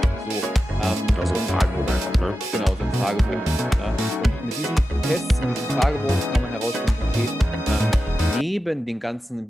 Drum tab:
HH |x-oxx-oxx-oxx-ox|x-oxx-oxx-oxx-ox|x-oxx-oxx-oxx-ox|x-oxx-oxx-oxx-ox|
CP |----x-------x---|----x-------x---|----x-------x---|----x-------x---|
BD |o---o---o---o---|o---o---o---o---|o---o---o---o---|o---o---o---o---|